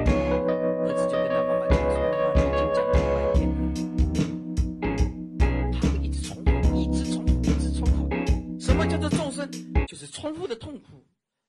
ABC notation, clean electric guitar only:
X:1
M:4/4
L:1/16
Q:"Swing 16ths" 1/4=73
K:C#m
V:1 name="Clean electric guitar"
[G,B,^EG]2 z6 [G,B,EG]2 z [G,B,EG]2 z [G,B,EG]2 | z6 z [^E,B,CG] z2 [E,B,CG] z4 [E,B,CG] | z6 z [^E,B,CG] z2 [E,B,CG] z4 [E,B,CG] |]